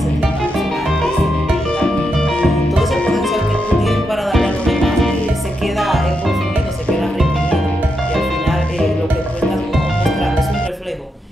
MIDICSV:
0, 0, Header, 1, 7, 480
1, 0, Start_track
1, 0, Tempo, 316957
1, 354, Time_signature, 4, 2, 24, 8
1, 16172, End_track
2, 0, Start_track
2, 0, Title_t, "Clean electric guitar"
2, 0, Program_c, 0, 27
2, 348, Note_on_c, 0, 67, 95
2, 424, Note_off_c, 0, 67, 0
2, 600, Note_on_c, 0, 68, 86
2, 676, Note_off_c, 0, 68, 0
2, 834, Note_on_c, 0, 67, 86
2, 1056, Note_off_c, 0, 67, 0
2, 1079, Note_on_c, 0, 70, 77
2, 1298, Note_off_c, 0, 70, 0
2, 1301, Note_on_c, 0, 72, 96
2, 1521, Note_off_c, 0, 72, 0
2, 1539, Note_on_c, 0, 72, 100
2, 2213, Note_off_c, 0, 72, 0
2, 2248, Note_on_c, 0, 70, 102
2, 2323, Note_off_c, 0, 70, 0
2, 2502, Note_on_c, 0, 74, 98
2, 3174, Note_off_c, 0, 74, 0
2, 3245, Note_on_c, 0, 74, 100
2, 3459, Note_off_c, 0, 74, 0
2, 3460, Note_on_c, 0, 70, 101
2, 3909, Note_off_c, 0, 70, 0
2, 4199, Note_on_c, 0, 72, 93
2, 4274, Note_off_c, 0, 72, 0
2, 4404, Note_on_c, 0, 70, 88
2, 4860, Note_off_c, 0, 70, 0
2, 4905, Note_on_c, 0, 72, 84
2, 5803, Note_off_c, 0, 72, 0
2, 5850, Note_on_c, 0, 74, 78
2, 6079, Note_off_c, 0, 74, 0
2, 6574, Note_on_c, 0, 70, 92
2, 6585, Note_on_c, 0, 65, 96
2, 6586, Note_on_c, 0, 74, 82
2, 6731, Note_off_c, 0, 70, 0
2, 6736, Note_off_c, 0, 74, 0
2, 6738, Note_off_c, 0, 65, 0
2, 7063, Note_on_c, 0, 70, 86
2, 7067, Note_on_c, 0, 74, 76
2, 7068, Note_on_c, 0, 65, 96
2, 7216, Note_off_c, 0, 74, 0
2, 7218, Note_off_c, 0, 70, 0
2, 7219, Note_off_c, 0, 65, 0
2, 7302, Note_on_c, 0, 65, 107
2, 7309, Note_on_c, 0, 70, 107
2, 7320, Note_on_c, 0, 74, 99
2, 7456, Note_off_c, 0, 65, 0
2, 7459, Note_off_c, 0, 70, 0
2, 7466, Note_off_c, 0, 74, 0
2, 7558, Note_on_c, 0, 65, 110
2, 7566, Note_on_c, 0, 70, 96
2, 7573, Note_on_c, 0, 74, 86
2, 7707, Note_off_c, 0, 65, 0
2, 7709, Note_off_c, 0, 70, 0
2, 7709, Note_off_c, 0, 74, 0
2, 8750, Note_on_c, 0, 75, 78
2, 8979, Note_off_c, 0, 75, 0
2, 8993, Note_on_c, 0, 77, 71
2, 9454, Note_off_c, 0, 77, 0
2, 9478, Note_on_c, 0, 72, 82
2, 9705, Note_off_c, 0, 72, 0
2, 9705, Note_on_c, 0, 74, 82
2, 9937, Note_off_c, 0, 74, 0
2, 10903, Note_on_c, 0, 72, 83
2, 11137, Note_off_c, 0, 72, 0
2, 11142, Note_on_c, 0, 77, 88
2, 11374, Note_off_c, 0, 77, 0
2, 11374, Note_on_c, 0, 79, 89
2, 12079, Note_off_c, 0, 79, 0
2, 12089, Note_on_c, 0, 77, 87
2, 12330, Note_on_c, 0, 72, 82
2, 12331, Note_off_c, 0, 77, 0
2, 12556, Note_off_c, 0, 72, 0
2, 12574, Note_on_c, 0, 72, 100
2, 13047, Note_off_c, 0, 72, 0
2, 14735, Note_on_c, 0, 72, 86
2, 14976, Note_off_c, 0, 72, 0
2, 14984, Note_on_c, 0, 77, 89
2, 15217, Note_off_c, 0, 77, 0
2, 15223, Note_on_c, 0, 79, 101
2, 15926, Note_off_c, 0, 79, 0
2, 15964, Note_on_c, 0, 77, 86
2, 16172, Note_off_c, 0, 77, 0
2, 16172, End_track
3, 0, Start_track
3, 0, Title_t, "Clarinet"
3, 0, Program_c, 1, 71
3, 360, Note_on_c, 1, 63, 81
3, 466, Note_off_c, 1, 63, 0
3, 604, Note_on_c, 1, 65, 78
3, 709, Note_off_c, 1, 65, 0
3, 832, Note_on_c, 1, 63, 71
3, 1055, Note_off_c, 1, 63, 0
3, 1080, Note_on_c, 1, 67, 73
3, 1299, Note_off_c, 1, 67, 0
3, 1348, Note_on_c, 1, 67, 83
3, 1547, Note_off_c, 1, 67, 0
3, 1556, Note_on_c, 1, 67, 89
3, 2222, Note_off_c, 1, 67, 0
3, 2265, Note_on_c, 1, 65, 80
3, 2374, Note_off_c, 1, 65, 0
3, 2496, Note_on_c, 1, 70, 90
3, 3170, Note_off_c, 1, 70, 0
3, 3241, Note_on_c, 1, 70, 86
3, 3458, Note_off_c, 1, 70, 0
3, 3487, Note_on_c, 1, 65, 81
3, 3923, Note_off_c, 1, 65, 0
3, 4206, Note_on_c, 1, 68, 75
3, 4309, Note_off_c, 1, 68, 0
3, 4416, Note_on_c, 1, 65, 82
3, 4866, Note_off_c, 1, 65, 0
3, 4896, Note_on_c, 1, 68, 87
3, 5798, Note_off_c, 1, 68, 0
3, 5869, Note_on_c, 1, 70, 74
3, 6089, Note_off_c, 1, 70, 0
3, 6589, Note_on_c, 1, 70, 92
3, 6702, Note_off_c, 1, 70, 0
3, 7067, Note_on_c, 1, 70, 107
3, 7181, Note_off_c, 1, 70, 0
3, 7309, Note_on_c, 1, 70, 95
3, 7422, Note_off_c, 1, 70, 0
3, 7547, Note_on_c, 1, 70, 99
3, 7661, Note_off_c, 1, 70, 0
3, 16172, End_track
4, 0, Start_track
4, 0, Title_t, "Upright piano"
4, 0, Program_c, 2, 0
4, 0, Note_on_c, 2, 58, 85
4, 0, Note_on_c, 2, 62, 69
4, 0, Note_on_c, 2, 68, 90
4, 207, Note_off_c, 2, 58, 0
4, 212, Note_off_c, 2, 68, 0
4, 213, Note_off_c, 2, 62, 0
4, 816, Note_on_c, 2, 60, 71
4, 830, Note_on_c, 2, 63, 65
4, 830, Note_on_c, 2, 67, 77
4, 1159, Note_off_c, 2, 60, 0
4, 1167, Note_off_c, 2, 63, 0
4, 1167, Note_off_c, 2, 67, 0
4, 1782, Note_on_c, 2, 60, 72
4, 1787, Note_on_c, 2, 63, 68
4, 1793, Note_on_c, 2, 67, 82
4, 2122, Note_off_c, 2, 60, 0
4, 2124, Note_off_c, 2, 63, 0
4, 2127, Note_off_c, 2, 67, 0
4, 2735, Note_on_c, 2, 58, 72
4, 2736, Note_on_c, 2, 62, 64
4, 2748, Note_on_c, 2, 65, 79
4, 3077, Note_off_c, 2, 58, 0
4, 3078, Note_off_c, 2, 62, 0
4, 3083, Note_off_c, 2, 65, 0
4, 3692, Note_on_c, 2, 58, 73
4, 3693, Note_on_c, 2, 62, 70
4, 3707, Note_on_c, 2, 65, 86
4, 4035, Note_off_c, 2, 58, 0
4, 4035, Note_off_c, 2, 62, 0
4, 4042, Note_off_c, 2, 65, 0
4, 4641, Note_on_c, 2, 56, 67
4, 4650, Note_on_c, 2, 60, 69
4, 4654, Note_on_c, 2, 65, 76
4, 4988, Note_off_c, 2, 56, 0
4, 4993, Note_off_c, 2, 60, 0
4, 4995, Note_off_c, 2, 65, 0
4, 5614, Note_on_c, 2, 56, 83
4, 5624, Note_on_c, 2, 60, 76
4, 5631, Note_on_c, 2, 65, 99
4, 5954, Note_off_c, 2, 56, 0
4, 5959, Note_off_c, 2, 60, 0
4, 5963, Note_off_c, 2, 65, 0
4, 6582, Note_on_c, 2, 62, 85
4, 6584, Note_on_c, 2, 58, 98
4, 6586, Note_on_c, 2, 65, 88
4, 6736, Note_off_c, 2, 62, 0
4, 6737, Note_off_c, 2, 58, 0
4, 6738, Note_off_c, 2, 65, 0
4, 7058, Note_on_c, 2, 65, 97
4, 7060, Note_on_c, 2, 58, 89
4, 7065, Note_on_c, 2, 62, 98
4, 7213, Note_off_c, 2, 65, 0
4, 7215, Note_off_c, 2, 58, 0
4, 7217, Note_off_c, 2, 62, 0
4, 7289, Note_on_c, 2, 65, 94
4, 7291, Note_on_c, 2, 62, 102
4, 7293, Note_on_c, 2, 58, 103
4, 7448, Note_off_c, 2, 65, 0
4, 7449, Note_off_c, 2, 62, 0
4, 7450, Note_off_c, 2, 58, 0
4, 7512, Note_on_c, 2, 65, 93
4, 7516, Note_on_c, 2, 58, 96
4, 7518, Note_on_c, 2, 62, 95
4, 7677, Note_off_c, 2, 65, 0
4, 7680, Note_off_c, 2, 58, 0
4, 7681, Note_off_c, 2, 62, 0
4, 8494, Note_on_c, 2, 60, 75
4, 8499, Note_on_c, 2, 63, 71
4, 8511, Note_on_c, 2, 67, 79
4, 8834, Note_off_c, 2, 60, 0
4, 8837, Note_off_c, 2, 63, 0
4, 8843, Note_off_c, 2, 67, 0
4, 9445, Note_on_c, 2, 60, 66
4, 9451, Note_on_c, 2, 63, 62
4, 9454, Note_on_c, 2, 67, 71
4, 9790, Note_off_c, 2, 60, 0
4, 9793, Note_off_c, 2, 63, 0
4, 9795, Note_off_c, 2, 67, 0
4, 10413, Note_on_c, 2, 62, 73
4, 10419, Note_on_c, 2, 65, 73
4, 10426, Note_on_c, 2, 70, 86
4, 10755, Note_off_c, 2, 62, 0
4, 10758, Note_off_c, 2, 65, 0
4, 10761, Note_off_c, 2, 70, 0
4, 11374, Note_on_c, 2, 62, 68
4, 11382, Note_on_c, 2, 65, 67
4, 11387, Note_on_c, 2, 70, 82
4, 11716, Note_off_c, 2, 62, 0
4, 11720, Note_off_c, 2, 65, 0
4, 11723, Note_off_c, 2, 70, 0
4, 12334, Note_on_c, 2, 63, 68
4, 12340, Note_on_c, 2, 67, 62
4, 12349, Note_on_c, 2, 72, 71
4, 12677, Note_off_c, 2, 63, 0
4, 12680, Note_off_c, 2, 67, 0
4, 12685, Note_off_c, 2, 72, 0
4, 13307, Note_on_c, 2, 63, 84
4, 13311, Note_on_c, 2, 67, 81
4, 13316, Note_on_c, 2, 75, 91
4, 13644, Note_off_c, 2, 63, 0
4, 13646, Note_off_c, 2, 67, 0
4, 13649, Note_off_c, 2, 75, 0
4, 14251, Note_on_c, 2, 62, 74
4, 14259, Note_on_c, 2, 65, 72
4, 14269, Note_on_c, 2, 70, 84
4, 14597, Note_off_c, 2, 62, 0
4, 14601, Note_off_c, 2, 65, 0
4, 14606, Note_off_c, 2, 70, 0
4, 15217, Note_on_c, 2, 62, 69
4, 15224, Note_on_c, 2, 65, 65
4, 15229, Note_on_c, 2, 70, 72
4, 15560, Note_off_c, 2, 62, 0
4, 15564, Note_off_c, 2, 65, 0
4, 15566, Note_off_c, 2, 70, 0
4, 16172, End_track
5, 0, Start_track
5, 0, Title_t, "Fingered electric bass"
5, 0, Program_c, 3, 33
5, 0, Note_on_c, 3, 38, 93
5, 255, Note_off_c, 3, 38, 0
5, 350, Note_on_c, 3, 36, 100
5, 543, Note_off_c, 3, 36, 0
5, 1313, Note_on_c, 3, 39, 91
5, 1504, Note_off_c, 3, 39, 0
5, 1777, Note_on_c, 3, 39, 91
5, 2166, Note_off_c, 3, 39, 0
5, 2259, Note_on_c, 3, 34, 99
5, 2455, Note_off_c, 3, 34, 0
5, 3215, Note_on_c, 3, 38, 87
5, 3412, Note_off_c, 3, 38, 0
5, 3689, Note_on_c, 3, 38, 90
5, 4079, Note_off_c, 3, 38, 0
5, 4176, Note_on_c, 3, 29, 96
5, 4371, Note_off_c, 3, 29, 0
5, 5157, Note_on_c, 3, 32, 91
5, 5344, Note_off_c, 3, 32, 0
5, 5619, Note_on_c, 3, 32, 95
5, 6004, Note_off_c, 3, 32, 0
5, 6579, Note_on_c, 3, 34, 95
5, 6759, Note_off_c, 3, 34, 0
5, 7058, Note_on_c, 3, 34, 96
5, 7238, Note_off_c, 3, 34, 0
5, 7299, Note_on_c, 3, 34, 100
5, 7479, Note_off_c, 3, 34, 0
5, 7538, Note_on_c, 3, 34, 104
5, 7718, Note_off_c, 3, 34, 0
5, 8022, Note_on_c, 3, 36, 82
5, 8790, Note_off_c, 3, 36, 0
5, 8978, Note_on_c, 3, 39, 81
5, 9364, Note_off_c, 3, 39, 0
5, 9458, Note_on_c, 3, 43, 88
5, 9844, Note_off_c, 3, 43, 0
5, 9948, Note_on_c, 3, 34, 86
5, 10715, Note_off_c, 3, 34, 0
5, 10904, Note_on_c, 3, 38, 88
5, 11289, Note_off_c, 3, 38, 0
5, 11385, Note_on_c, 3, 41, 91
5, 11770, Note_off_c, 3, 41, 0
5, 11860, Note_on_c, 3, 36, 96
5, 12632, Note_off_c, 3, 36, 0
5, 12816, Note_on_c, 3, 39, 85
5, 13205, Note_off_c, 3, 39, 0
5, 13315, Note_on_c, 3, 43, 90
5, 13697, Note_off_c, 3, 43, 0
5, 13784, Note_on_c, 3, 34, 87
5, 14555, Note_off_c, 3, 34, 0
5, 14744, Note_on_c, 3, 38, 80
5, 14939, Note_off_c, 3, 38, 0
5, 14989, Note_on_c, 3, 32, 79
5, 15206, Note_off_c, 3, 32, 0
5, 15223, Note_on_c, 3, 34, 84
5, 15443, Note_off_c, 3, 34, 0
5, 15472, Note_on_c, 3, 36, 92
5, 15688, Note_off_c, 3, 36, 0
5, 15709, Note_on_c, 3, 36, 82
5, 16172, Note_off_c, 3, 36, 0
5, 16172, End_track
6, 0, Start_track
6, 0, Title_t, "Two-headed folk drums"
6, 349, Note_on_c, 9, 36, 87
6, 501, Note_off_c, 9, 36, 0
6, 823, Note_on_c, 9, 37, 80
6, 975, Note_off_c, 9, 37, 0
6, 1537, Note_on_c, 9, 37, 71
6, 1688, Note_off_c, 9, 37, 0
6, 1770, Note_on_c, 9, 37, 81
6, 1777, Note_on_c, 9, 36, 83
6, 1922, Note_off_c, 9, 37, 0
6, 1928, Note_off_c, 9, 36, 0
6, 2254, Note_on_c, 9, 36, 88
6, 2406, Note_off_c, 9, 36, 0
6, 2726, Note_on_c, 9, 37, 76
6, 2877, Note_off_c, 9, 37, 0
6, 3444, Note_on_c, 9, 37, 66
6, 3595, Note_off_c, 9, 37, 0
6, 3683, Note_on_c, 9, 37, 82
6, 3690, Note_on_c, 9, 36, 83
6, 3834, Note_off_c, 9, 37, 0
6, 3841, Note_off_c, 9, 36, 0
6, 4172, Note_on_c, 9, 36, 88
6, 4324, Note_off_c, 9, 36, 0
6, 4643, Note_on_c, 9, 37, 85
6, 4794, Note_off_c, 9, 37, 0
6, 5374, Note_on_c, 9, 37, 70
6, 5525, Note_off_c, 9, 37, 0
6, 5617, Note_on_c, 9, 36, 80
6, 5618, Note_on_c, 9, 37, 82
6, 5768, Note_off_c, 9, 36, 0
6, 5769, Note_off_c, 9, 37, 0
6, 6578, Note_on_c, 9, 36, 102
6, 6730, Note_off_c, 9, 36, 0
6, 7058, Note_on_c, 9, 36, 106
6, 7209, Note_off_c, 9, 36, 0
6, 7299, Note_on_c, 9, 36, 107
6, 7451, Note_off_c, 9, 36, 0
6, 7539, Note_on_c, 9, 36, 106
6, 7691, Note_off_c, 9, 36, 0
6, 8020, Note_on_c, 9, 36, 77
6, 8171, Note_off_c, 9, 36, 0
6, 8256, Note_on_c, 9, 37, 66
6, 8407, Note_off_c, 9, 37, 0
6, 8502, Note_on_c, 9, 37, 81
6, 8654, Note_off_c, 9, 37, 0
6, 8982, Note_on_c, 9, 36, 76
6, 9134, Note_off_c, 9, 36, 0
6, 9463, Note_on_c, 9, 37, 77
6, 9615, Note_off_c, 9, 37, 0
6, 9945, Note_on_c, 9, 36, 80
6, 10097, Note_off_c, 9, 36, 0
6, 10427, Note_on_c, 9, 37, 76
6, 10579, Note_off_c, 9, 37, 0
6, 10904, Note_on_c, 9, 36, 91
6, 11056, Note_off_c, 9, 36, 0
6, 11385, Note_on_c, 9, 37, 76
6, 11537, Note_off_c, 9, 37, 0
6, 11861, Note_on_c, 9, 36, 84
6, 12013, Note_off_c, 9, 36, 0
6, 12098, Note_on_c, 9, 37, 73
6, 12249, Note_off_c, 9, 37, 0
6, 12345, Note_on_c, 9, 37, 86
6, 12496, Note_off_c, 9, 37, 0
6, 12820, Note_on_c, 9, 36, 85
6, 12972, Note_off_c, 9, 36, 0
6, 13304, Note_on_c, 9, 37, 73
6, 13455, Note_off_c, 9, 37, 0
6, 13786, Note_on_c, 9, 36, 81
6, 13937, Note_off_c, 9, 36, 0
6, 14026, Note_on_c, 9, 37, 69
6, 14177, Note_off_c, 9, 37, 0
6, 14269, Note_on_c, 9, 37, 83
6, 14421, Note_off_c, 9, 37, 0
6, 14745, Note_on_c, 9, 36, 88
6, 14896, Note_off_c, 9, 36, 0
6, 15228, Note_on_c, 9, 37, 82
6, 15380, Note_off_c, 9, 37, 0
6, 15705, Note_on_c, 9, 36, 79
6, 15857, Note_off_c, 9, 36, 0
6, 16172, End_track
7, 0, Start_track
7, 0, Title_t, "Drums"
7, 122, Note_on_c, 9, 73, 71
7, 274, Note_off_c, 9, 73, 0
7, 344, Note_on_c, 9, 56, 107
7, 355, Note_on_c, 9, 74, 66
7, 362, Note_on_c, 9, 63, 33
7, 496, Note_off_c, 9, 56, 0
7, 507, Note_off_c, 9, 74, 0
7, 514, Note_off_c, 9, 63, 0
7, 829, Note_on_c, 9, 63, 84
7, 832, Note_on_c, 9, 73, 76
7, 980, Note_off_c, 9, 63, 0
7, 983, Note_off_c, 9, 73, 0
7, 1075, Note_on_c, 9, 73, 75
7, 1227, Note_off_c, 9, 73, 0
7, 1293, Note_on_c, 9, 74, 69
7, 1295, Note_on_c, 9, 56, 82
7, 1308, Note_on_c, 9, 63, 33
7, 1444, Note_off_c, 9, 74, 0
7, 1446, Note_off_c, 9, 56, 0
7, 1459, Note_off_c, 9, 63, 0
7, 1788, Note_on_c, 9, 73, 66
7, 1790, Note_on_c, 9, 63, 87
7, 1940, Note_off_c, 9, 73, 0
7, 1941, Note_off_c, 9, 63, 0
7, 2020, Note_on_c, 9, 73, 67
7, 2171, Note_off_c, 9, 73, 0
7, 2253, Note_on_c, 9, 74, 66
7, 2263, Note_on_c, 9, 56, 109
7, 2270, Note_on_c, 9, 63, 36
7, 2405, Note_off_c, 9, 74, 0
7, 2415, Note_off_c, 9, 56, 0
7, 2422, Note_off_c, 9, 63, 0
7, 2728, Note_on_c, 9, 73, 77
7, 2756, Note_on_c, 9, 63, 90
7, 2879, Note_off_c, 9, 73, 0
7, 2907, Note_off_c, 9, 63, 0
7, 2977, Note_on_c, 9, 73, 73
7, 2988, Note_on_c, 9, 64, 77
7, 3129, Note_off_c, 9, 73, 0
7, 3139, Note_off_c, 9, 64, 0
7, 3213, Note_on_c, 9, 74, 74
7, 3227, Note_on_c, 9, 56, 82
7, 3234, Note_on_c, 9, 63, 35
7, 3365, Note_off_c, 9, 74, 0
7, 3378, Note_off_c, 9, 56, 0
7, 3385, Note_off_c, 9, 63, 0
7, 3701, Note_on_c, 9, 63, 87
7, 3701, Note_on_c, 9, 64, 81
7, 3702, Note_on_c, 9, 73, 67
7, 3707, Note_on_c, 9, 66, 70
7, 3853, Note_off_c, 9, 63, 0
7, 3853, Note_off_c, 9, 64, 0
7, 3853, Note_off_c, 9, 73, 0
7, 3858, Note_off_c, 9, 66, 0
7, 3937, Note_on_c, 9, 73, 69
7, 4088, Note_off_c, 9, 73, 0
7, 4179, Note_on_c, 9, 74, 68
7, 4185, Note_on_c, 9, 56, 112
7, 4185, Note_on_c, 9, 63, 35
7, 4330, Note_off_c, 9, 74, 0
7, 4336, Note_off_c, 9, 56, 0
7, 4336, Note_off_c, 9, 63, 0
7, 4652, Note_on_c, 9, 73, 73
7, 4661, Note_on_c, 9, 63, 84
7, 4804, Note_off_c, 9, 73, 0
7, 4813, Note_off_c, 9, 63, 0
7, 4896, Note_on_c, 9, 73, 80
7, 5047, Note_off_c, 9, 73, 0
7, 5129, Note_on_c, 9, 74, 75
7, 5136, Note_on_c, 9, 56, 89
7, 5155, Note_on_c, 9, 63, 36
7, 5280, Note_off_c, 9, 74, 0
7, 5287, Note_off_c, 9, 56, 0
7, 5306, Note_off_c, 9, 63, 0
7, 5607, Note_on_c, 9, 73, 70
7, 5621, Note_on_c, 9, 66, 72
7, 5626, Note_on_c, 9, 63, 93
7, 5759, Note_off_c, 9, 73, 0
7, 5772, Note_off_c, 9, 66, 0
7, 5777, Note_off_c, 9, 63, 0
7, 5854, Note_on_c, 9, 73, 70
7, 6005, Note_off_c, 9, 73, 0
7, 6560, Note_on_c, 9, 65, 94
7, 6579, Note_on_c, 9, 63, 95
7, 6579, Note_on_c, 9, 74, 102
7, 6712, Note_off_c, 9, 65, 0
7, 6731, Note_off_c, 9, 63, 0
7, 6731, Note_off_c, 9, 74, 0
7, 7054, Note_on_c, 9, 63, 93
7, 7055, Note_on_c, 9, 65, 105
7, 7059, Note_on_c, 9, 74, 98
7, 7206, Note_off_c, 9, 63, 0
7, 7206, Note_off_c, 9, 65, 0
7, 7210, Note_off_c, 9, 74, 0
7, 7289, Note_on_c, 9, 65, 103
7, 7292, Note_on_c, 9, 63, 112
7, 7294, Note_on_c, 9, 74, 99
7, 7440, Note_off_c, 9, 65, 0
7, 7444, Note_off_c, 9, 63, 0
7, 7446, Note_off_c, 9, 74, 0
7, 7531, Note_on_c, 9, 74, 100
7, 7535, Note_on_c, 9, 65, 100
7, 7546, Note_on_c, 9, 63, 102
7, 7682, Note_off_c, 9, 74, 0
7, 7686, Note_off_c, 9, 65, 0
7, 7697, Note_off_c, 9, 63, 0
7, 8004, Note_on_c, 9, 56, 106
7, 8012, Note_on_c, 9, 74, 61
7, 8155, Note_off_c, 9, 56, 0
7, 8164, Note_off_c, 9, 74, 0
7, 8492, Note_on_c, 9, 73, 71
7, 8502, Note_on_c, 9, 63, 81
7, 8643, Note_off_c, 9, 73, 0
7, 8653, Note_off_c, 9, 63, 0
7, 8737, Note_on_c, 9, 73, 70
7, 8888, Note_off_c, 9, 73, 0
7, 8969, Note_on_c, 9, 56, 79
7, 8976, Note_on_c, 9, 74, 70
7, 8987, Note_on_c, 9, 64, 85
7, 9121, Note_off_c, 9, 56, 0
7, 9127, Note_off_c, 9, 74, 0
7, 9139, Note_off_c, 9, 64, 0
7, 9459, Note_on_c, 9, 73, 64
7, 9464, Note_on_c, 9, 63, 84
7, 9610, Note_off_c, 9, 73, 0
7, 9616, Note_off_c, 9, 63, 0
7, 9708, Note_on_c, 9, 73, 60
7, 9860, Note_off_c, 9, 73, 0
7, 9930, Note_on_c, 9, 56, 113
7, 9960, Note_on_c, 9, 74, 67
7, 10082, Note_off_c, 9, 56, 0
7, 10112, Note_off_c, 9, 74, 0
7, 10428, Note_on_c, 9, 63, 80
7, 10435, Note_on_c, 9, 73, 73
7, 10580, Note_off_c, 9, 63, 0
7, 10586, Note_off_c, 9, 73, 0
7, 10662, Note_on_c, 9, 63, 66
7, 10680, Note_on_c, 9, 73, 72
7, 10813, Note_off_c, 9, 63, 0
7, 10831, Note_off_c, 9, 73, 0
7, 10898, Note_on_c, 9, 56, 74
7, 10905, Note_on_c, 9, 64, 86
7, 10921, Note_on_c, 9, 74, 62
7, 11049, Note_off_c, 9, 56, 0
7, 11056, Note_off_c, 9, 64, 0
7, 11072, Note_off_c, 9, 74, 0
7, 11390, Note_on_c, 9, 63, 84
7, 11392, Note_on_c, 9, 73, 61
7, 11541, Note_off_c, 9, 63, 0
7, 11543, Note_off_c, 9, 73, 0
7, 11620, Note_on_c, 9, 73, 65
7, 11771, Note_off_c, 9, 73, 0
7, 11853, Note_on_c, 9, 56, 101
7, 11854, Note_on_c, 9, 74, 69
7, 12005, Note_off_c, 9, 56, 0
7, 12006, Note_off_c, 9, 74, 0
7, 12332, Note_on_c, 9, 73, 69
7, 12337, Note_on_c, 9, 63, 75
7, 12484, Note_off_c, 9, 73, 0
7, 12489, Note_off_c, 9, 63, 0
7, 12582, Note_on_c, 9, 73, 69
7, 12733, Note_off_c, 9, 73, 0
7, 12823, Note_on_c, 9, 64, 88
7, 12825, Note_on_c, 9, 56, 77
7, 12827, Note_on_c, 9, 74, 66
7, 12975, Note_off_c, 9, 64, 0
7, 12976, Note_off_c, 9, 56, 0
7, 12979, Note_off_c, 9, 74, 0
7, 13311, Note_on_c, 9, 63, 83
7, 13311, Note_on_c, 9, 73, 68
7, 13462, Note_off_c, 9, 63, 0
7, 13462, Note_off_c, 9, 73, 0
7, 13553, Note_on_c, 9, 73, 62
7, 13704, Note_off_c, 9, 73, 0
7, 13784, Note_on_c, 9, 56, 106
7, 13793, Note_on_c, 9, 74, 65
7, 13935, Note_off_c, 9, 56, 0
7, 13944, Note_off_c, 9, 74, 0
7, 14269, Note_on_c, 9, 73, 71
7, 14274, Note_on_c, 9, 63, 83
7, 14420, Note_off_c, 9, 73, 0
7, 14426, Note_off_c, 9, 63, 0
7, 14515, Note_on_c, 9, 73, 71
7, 14667, Note_off_c, 9, 73, 0
7, 14744, Note_on_c, 9, 56, 81
7, 14753, Note_on_c, 9, 64, 83
7, 14756, Note_on_c, 9, 74, 71
7, 14896, Note_off_c, 9, 56, 0
7, 14904, Note_off_c, 9, 64, 0
7, 14907, Note_off_c, 9, 74, 0
7, 15228, Note_on_c, 9, 63, 76
7, 15228, Note_on_c, 9, 66, 65
7, 15230, Note_on_c, 9, 73, 73
7, 15379, Note_off_c, 9, 63, 0
7, 15379, Note_off_c, 9, 66, 0
7, 15382, Note_off_c, 9, 73, 0
7, 15478, Note_on_c, 9, 73, 69
7, 15629, Note_off_c, 9, 73, 0
7, 15705, Note_on_c, 9, 56, 110
7, 15723, Note_on_c, 9, 74, 69
7, 15857, Note_off_c, 9, 56, 0
7, 15874, Note_off_c, 9, 74, 0
7, 16172, End_track
0, 0, End_of_file